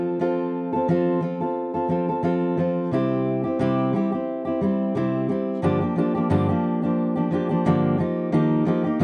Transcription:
steel-string acoustic guitar
Already playing: F3 C4 F4 A4
0.19 F3 C4 F4 A4
0.73 C4 F4 A4
0.88 F3 C4 F4 A4
1.21 F3 C4 F4 A4
1.40 C4 F4 A4
1.74 C4 F4 A4
1.88 F3 C4 F4 A4
2.09 C4 F4 A4
2.23 F3 C4 F4 A4
2.57 F3 C4 F4 A4
2.91 C3 G3 C4 E4 G4
3.44 C4 E4 G4
3.59 C3 G3 C4 E4 G4
3.93 G3 C4 E4 G4
4.12 C4 E4 G4
4.45 C4 E4 G4
4.61 G3 C4 E4 G4
4.95 C3 G3 C4 E4 G4
5.28 G3 C4 E4 G4
5.62 G2 D3 F3 A#3 D4 G4
5.81 F3 A#3 D4 G4
5.96 F3 A#3 D4 G4
6.15 F3 A#3 D4 G4
6.30 G2 D3 F3 A#3 D4 G4
6.48 F3 A#3 D4 G4
6.82 F3 A#3 D4 G4
7.16 F3 A#3 D4 G4
7.31 F3 A#3 D4 G4
7.49 F3 A#3 D4 G4
7.65 G2 D3 F3 A#3 D4 G4
7.98 F3 A#3 D#4 G4
8.32 D#3 F3 A#3 D#4 G4
8.65 F3 A#3 D#4 G4
8.84 A#3 D#4 G4
8.99 D#3

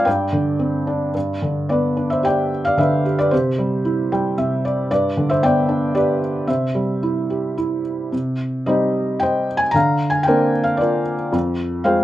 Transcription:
felt piano
0.05 G2 D5 G5
0.33 D3
0.59 C4
0.87 D4
1.15 G2
1.42 D3
1.69 B3 B4 D5
1.97 D4
2.10 C5 E5
2.23 G4 D5 G5
2.65 D5 F5
2.78 D3 B4 E5
3.05 G4
3.19 B4 D5
3.31 C3 G4 C5
3.58 G3
3.85 E4
4.12 G3 G5
4.38 C3 E5
4.65 D5
4.91 G2 B4 D5
5.17 D3
5.29 C5 E5
5.43 B3 D5 G5
5.69 D4
5.95 G4 B4 D5
6.47 C3 C5 E5
6.75 G3
7.03 E4
7.30 G4
7.57 E4
8.12 C3
8.66 G3 C4 D#4 G4 C5 D#5
9.20 C5 D#5 G5
9.57 G#5
9.71 D3 A#5
9.76 F5
10.10 G#5
10.23 A#3 G5
10.27 C4 D4 A#4 C5
10.64 F5
10.77 F4 A#4 D5
11.32 F2
11.84 G#3 F4 G#4 C5 F5 G5

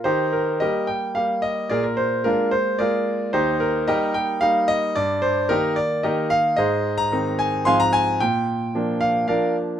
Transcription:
grand piano
0.04 D#3 D#4 G4 C5
0.33 A#4
0.60 G3 A#3 G4 A#4 D#5
0.87 G5
1.15 G3 A#3 G4 F5
1.42 D#5
1.70 A#2 G#4 A#4 D5
1.84 A#4
1.97 C5
2.24 G#3 A#3 D4 F4 A#4
2.51 C5
2.79 G#3 A#3 F4 G#4 A#4 D5
3.33 D#2 D#4 G4 C5
3.60 A#4
3.88 G3 A#3 D#4 G4 A#4 D#5
4.14 G5
4.41 G3 A#3 D#4 F5
4.68 D#5
4.96 G2 D5
5.22 C5
5.49 D#3 A#3 D#4 G4 A#4
5.76 D5
6.03 D#3 A#3 D#4 G4 A#4 D#5
6.30 F5
6.56 G#2 G#4 C5 D#5
6.98 A#5
7.12 D#3 C4 D#4
7.39 G#5
7.65 G#2 F3 C4 F5 G#5 C6
7.80 A#5
7.93 G#5
8.20 A#2 G5
8.75 F3 A#3 D4
9.01 F5
9.28 F3 A#3 D4 A#4 D5 F5

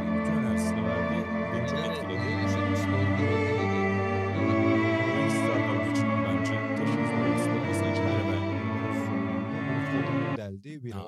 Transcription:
cello
Already playing: F2 A3
0.07 A3 D5
0.44 F2 A3 D5
0.84 A3 A#3 D5
1.25 F2 A3 D5
1.66 A3 D5
2.04 G2 G3 D4 E5
2.43 A#3 D5
2.81 G2 G3 E5
3.19 A#3 A4 D5
3.57 G2 G3 G4 E5
3.97 A#3 D5
4.35 A2 C#4 E4 C#5
4.75 A3 E5
5.14 A2 C#4 C#5
5.54 A3 D4 E5
5.93 A2 C#4 C#5
6.35 A3 C#4 E5
6.77 A#2 D3 D4 A#4
7.20 F3 D5
7.63 G2 E3 E4 A#4
8.08 G3 G4
8.52 A2 A3 C#4 A4
9.00 G3 G4
9.47 D3 A3 C#4 A4
9.99 F3 F4

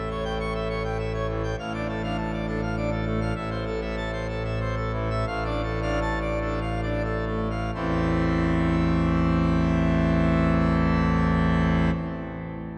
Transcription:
pipe organ
Already playing: A1 A2
0.11 C#5
0.25 G5
0.40 C#6
0.55 E5
0.70 C#5
0.84 G5
0.99 E5
1.14 C#5
1.29 E3
1.43 G5
1.59 A1 A2 F5
1.74 D4 D5
1.89 A4
2.03 D4 F5
2.18 A5
2.33 D5
2.48 D4 A4
2.62 F5
2.77 D4 D5
2.92 A4
3.06 A3
3.21 F5
3.36 A1 A2 E5
3.51 C5
3.66 A4
3.82 E5
3.97 A5
4.13 C5
4.29 A4
4.45 E5
4.60 C5
4.77 A4
4.93 E3
5.10 E5
5.27 A1 A2 F5
5.45 D4 D5
5.63 A4
5.82 D4 F5
6.02 A5
6.21 D5
6.41 D4 A4
6.61 F5
6.83 D4 D5
7.04 A4
7.27 A3
7.51 F5
7.74 A1 E2 E3 A3 C4 E4

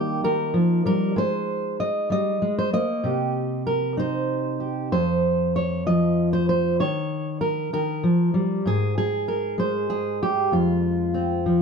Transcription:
steel-string acoustic guitar
Already playing: D#3 G3 A#3 D#4 G4
0.24 D#3 A#4
0.54 F3
0.85 G3 A#4
1.16 G#3 C5
1.80 D#5
2.10 G3 D#5
2.42 G#3
2.58 C5
2.73 A#3 D#5
3.04 C3 G4
3.67 A#4
3.97 D#4 C5
4.60 G4
4.92 F2 C5
5.56 C#5
5.86 F3 D#5
6.33 C5
6.49 C5
6.80 D#3 C#5
7.41 A#4
7.73 D#3 A#4
8.04 F3
8.34 G3
8.65 G#2 G#4
8.98 G#4
9.28 A#4
9.58 G#3 C5
9.90 G#4
10.23 G4
10.52 F2 F4
11.14 C4
11.46 F3

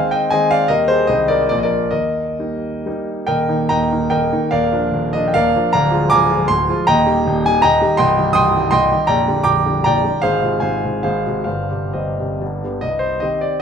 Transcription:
grand piano
Already playing: D#3 G#3 C4 C5 F5
0.11 D#5 G5
0.30 D#3 G#3 C4 D#5 G#5
0.51 D5 F5
0.68 D#2 D#3 G3 A#3 A#4 D#5
0.88 G#4 C5
1.07 C2 D#3 G#3 C4 C5 D#5
1.28 A#4 D5
1.49 A#1 F3 A#3 F4 D5
1.58 D#5
1.63 A#4 D5
1.91 D#2 A#4 D#5
2.39 G3 A#3 D#4
2.86 G3 A#3 D#4
3.27 D#1 D#2 A#4 D#5 G5
3.48 D#3 A#3 D#4
3.69 D#1 D#2 D#5 G5 A#5
3.92 D#3 A#3 D#4
4.10 D#1 D#2 A#4 D#5 G5
4.33 D#3 A#3 D#4
4.51 D#1 D#2 A#4 D5 F5
4.72 F3 A#3 D4
4.92 D#1 D#2
5.13 F3 A#3 D4 D#5
5.28 G5
5.34 D#1 D#2 A#4 D5 F5
5.56 F3 A#3 D4
5.73 D1 D2 D5 F5 A#5
5.91 F3 G#3 F4
6.10 D1 D2 G#5 A#5 D6
6.30 F3 G#3 F4
6.48 D1 D2 C6
6.69 F3 G#3 F4
6.87 D#1 D#2 D#5 G5 A#5
7.06 D#3 G3 G4
7.27 D#1 D#2
7.46 D#3 G3 G4 G#5
7.62 D#1 D#2 D#5 G5 A#5
7.81 D#3 G3 G4
7.97 C1 C2 D#5 G5 C6
8.17 D#3 G3 G4
8.33 C1 C2 G5 C6 D#6
8.55 D#3 G3 G4
8.71 C1 C2 D#5 G5 C6
8.92 D#3 G3 G4
9.07 A#0 A#1 D5 G5 A#5
9.27 D3 G3 G4
9.44 A#0 A#1 G5 A#5 D6
9.66 D3 G3 G4
9.84 A#0 A#1 D5 G5 A#5
10.04 D3 G3 G4
10.22 G#1 G#2 G#4 C5 F5
10.42 C3 G#3 F4
10.60 G#1 G#2 C5 F5 G#5
10.84 C3 G#3 F4
11.03 G#1 G#2 G#4 C5 F5
11.26 C3 G#3 F#4
11.44 G1 G2 C5 F5
11.70 C3 C4 G4
11.93 G1 G2 G4 C5 D#5
12.19 C3 C4 G4
12.41 G1 G2
12.64 D3 B3 G4
12.81 C2 D#5
12.99 C5
13.20 D#3 C4 G4 D#5
13.41 D5

